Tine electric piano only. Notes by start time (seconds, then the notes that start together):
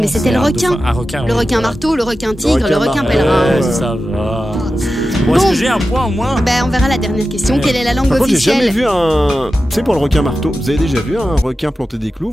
0.10 D#3 G#3
0.16 C#4 F4
2.65 A#4 D#5
3.06 G#4 C#5
3.31 F4 A#4
3.45 D#3 G#3
3.50 C#4 F4
4.55 A#3 D#4
4.73 F4 A#4
4.97 D#4 G#4
5.10 G#3 A#3
5.15 C#4 F4
5.22 D4
6.77 D#3 G#3
6.82 C#4 D#4
6.91 F4
10.11 D#3 G#3
10.16 C#4 F#4